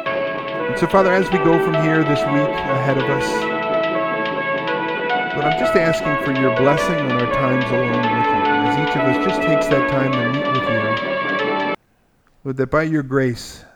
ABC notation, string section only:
X:1
M:4/4
L:1/8
Q:"Swing 16ths" 1/4=143
K:F#phr
V:1 name="String section"
[F,EA]8- | [F,EA]8- | [F,EA]8- | [F,EA]8 |
[A,DB]8- | [A,DB]8 | [G,Ed]8 |]